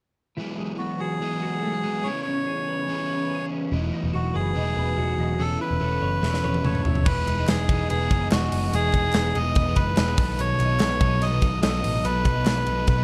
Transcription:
0.37 E3 F#3 G#3 B3 G#4 B4
0.58 G#3
0.78 B3 F#4
1.00 F#4 G#4
1.21 E3 F#3 G#3 B3 G#4 B4
1.42 F#4
1.63 A3
1.73 B3
1.83 F#3 G#3 B3 G#4 B4
2.03 C#3 E3 B3 C#4 G#4 B4 C#5
2.22 C#4 C#5
2.47 G#4
2.68 B4
2.87 C#3 E3 B3 C#4 G#4 B4
3.09 B4
3.30 G#4
3.51 C#4
3.71 E1 E3 F#3 A3 B3 D#4 D#5
3.93 D#4
4.04 E1
4.13 E1 F#4
4.34 F#1 G#4 B4
4.54 E1 E3 F#3 A3 B3 D#4 D#5
4.76 E1 B4
4.98 E1 F#4
5.19 E1 D#4
5.39 E1 C#3 E3 B3 C#4 A4 C#5
5.60 E4 B4
5.71 E1
5.80 E1 B3 C#4 A4 C#5
6.02 F#1 C#5
6.22 E1 C#3 E3 B3 C#4 E4 A4 C#5, snare
6.33 snare
6.44 E1 C#5, high tom
6.54 high tom
6.65 E1 A4 C#5, mid tom
6.75 mid tom
6.85 E1 E4, floor tom
6.95 floor tom
7.05 E1 E3 G#3 B3 D#4 G#4 B4, kick, crash
7.27 E1 D#4, clap, ride
7.38 B3 D#4 G#4
7.47 E1 B3 G#4, snare, clap, ride
7.69 E1 G#3 B3 D#4 G#4, kick, ride
7.89 E1 B3 G#4, ride
8.00 E3 G#3 B3 D#4 G#4
8.10 F#1 D#4, kick, ride
8.31 E1 G#3 B3 D#4 F#4 G#4, snare, clap, ride
8.51 F#1 D#4, open hi-hat, ride
8.72 E1 E3 G#3 B3 D#4 G#4, hi-hat pedal, ride
8.93 E1 D#4, kick, clap, ride
9.05 B3 D#4 G#4
9.12 E1 B3, snare, clap, ride
9.35 E1 G#3 B3 D#4 G#4 D#5, ride
9.55 E1 B3, kick, ride
9.66 E3 G#3 B3 D#4 G#4
9.76 F#1 D#4 B4, kick, ride
9.97 E1 G#3 B3 D#4 G#4, snare, clap, ride
10.18 B1 B2 D#3 F#3 B3 D#4 A4, kick, open hi-hat, ride
10.38 B2 C#5, hi-hat pedal, ride
10.58 B1 D#4, clap, ride
10.69 F#3 B3 D#4 A4
10.79 B1 B3, snare, clap, ride
11.00 B1 F#3 B3 D#4 A4, kick, ride
11.21 B1 B3 D#5, snare, ride
11.31 B2 D#3 F#3 B3 D#4 A4
11.41 B1 D#4, kick, ride
11.62 B1 F#3 B3 D#4 A4 D#5, snare, clap, ride
11.83 A1 D#4, open hi-hat, ride
12.04 B1 B2 F#3 B3 D#4 A4 B4, hi-hat pedal, ride
12.25 B1 D#4, kick, clap, ride
12.35 F#3 B3 D#4 A4
12.45 B1 B3, snare, clap, ride
12.66 B1 F#3 B3 D#4 A4, ride
12.87 B1 B3 B4, kick, ride
12.98 B2 D#3 F#3 B3 D#4 A4

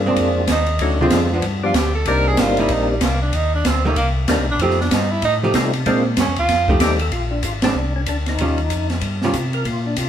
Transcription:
Already playing: G2 A#3 C4 D4 F4 G#4
0.06 G#3 C4 D4
0.16 F2, kick, ride
0.47 D#2 D#4, kick, snare, hi-hat pedal, ride
0.66 ride
0.79 D2 F#3 A3 C#4 D4 D#4 F#4, kick, ride
1.01 D3 F3 G#3 C4 D4 F4
1.10 F2, kick, snare, hi-hat pedal, ride
1.33 F3 B3 D4
1.42 G2, kick, ride
1.63 F3 G3 B3 D4 F4 G4
1.74 D2 G4, kick, snare, hi-hat pedal, ride
1.95 A4
2.05 C2 G3 A#3 C4 D4 D#4 A#4, kick, ride
2.28 G#4
2.37 G1 F4, kick, snare, hi-hat pedal, ride
2.57 G3 A#3 D#4 E4, ride
2.69 A#1, kick, ride
2.73 D#4
2.90 G3
3.01 C2 A#3, kick, snare, hi-hat pedal, ride
3.22 D4
3.33 D#2 D#4, kick, ride
3.55 D4
3.65 D2 C4, kick, snare, hi-hat pedal, ride
3.85 G3 A3 A#3 D#4
3.96 C2 A#3, kick, ride
4.28 D#2 G3 A#3 C4 D4 D#4, kick, snare, hi-hat pedal, ride
4.39 C2
4.49 A#1 D4
4.59 F2 F3 A3 C4 G4, kick, ride
4.63 D#4
4.70 snare
4.81 D4, snare
4.91 G2 D#4, kick, snare, hi-hat pedal, ride
5.12 E4
5.22 A2 D#4, kick, ride
5.43 F3 A3 D#4 G4
5.54 C3 G3 A3 C4 D#4 F4, kick, snare, hi-hat pedal, ride
5.73 ride
5.86 A#2 G#3 A#3 C4 D4 F4, kick, ride
6.17 G2 C#4, kick, snare, hi-hat pedal, ride
6.27 F2
6.36 D2 F4, ride
6.48 F2, kick, snare, ride
6.68 F3 A3 D#4 G4, kick
6.80 D#2 G3 A3 C4 D#4 G4, kick, snare, hi-hat pedal, ride
6.99 A4, ride
7.11 A#1 F4, kick, ride
7.31 D4
7.43 G#1 F4, kick, hi-hat pedal, ride
7.62 G#3 C4 D4, snare, ride
7.75 C2
7.96 C#4
8.06 D2 D4, kick, hi-hat pedal, ride
8.26 D#4, snare, ride
8.38 D#2 D#3 G3 C#4 F4, kick, ride
8.58 ride
8.70 F2, kick, hi-hat pedal, ride
8.90 snare, ride
9.01 G2, kick, ride
9.22 D#3 G3 C#4 F4, snare
9.33 C3, kick, hi-hat pedal, ride
9.53 A#4, ride
9.65 A#2 F4, kick, ride
9.86 D4
9.96 C3 F4, kick, hi-hat pedal, ride

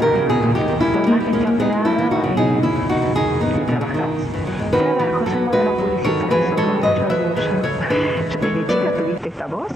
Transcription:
0.02 D#3 G4 A#4
0.15 C#3
0.29 B2 E4 G#4
0.43 A#2
0.55 C#3 D#4 G4
0.68 D#3
0.81 G3 C#4 E4
0.94 G#3
1.07 A#3 B3 D#4
1.20 G3
1.33 G#3 A#3 C#4
1.47 A#3
1.60 B3 D#4 G#4
1.72 G#3
1.85 F#3 C#4 E4
1.99 E3
2.11 D#3 D#4 F#4
2.24 C#3
2.37 B2 D#4 G#4
2.63 C#4 E4
2.76 C#3
2.89 D#3 D#4 F#4
3.02 E3
3.15 D#3 D#4 G#4
3.41 B3 D#4
3.53 C#3
3.68 B2
3.81 C#3
3.94 D#3
4.34 E3
4.47 F#3
4.59 G#3
4.73 D#3 F#4 B4
4.99 E3
5.26 F#3 F#4 A4
5.52 G#3 F#4 B4
5.78 F#3
6.04 D#3 A4 C#5
6.31 E3 G#4 B4
6.57 G#3 A4 C#5
6.83 F#3 B4 D#5
7.10 E3 B4 E5
7.36 D#3 G#4 B4
7.63 C#3 A4 C#5
7.90 D3 G#4 B4
8.17 E3
8.42 G#3 A4 C#5
8.69 F#3 B4 D5
8.95 E3

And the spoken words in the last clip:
Ajá, ajá. Por más que esté operado, eh, ¿Y trabajás? Trabajo, soy modelo publicitaria, Sos con modelo. mucho orgullo. ¿Desde chica tuviste esta voz?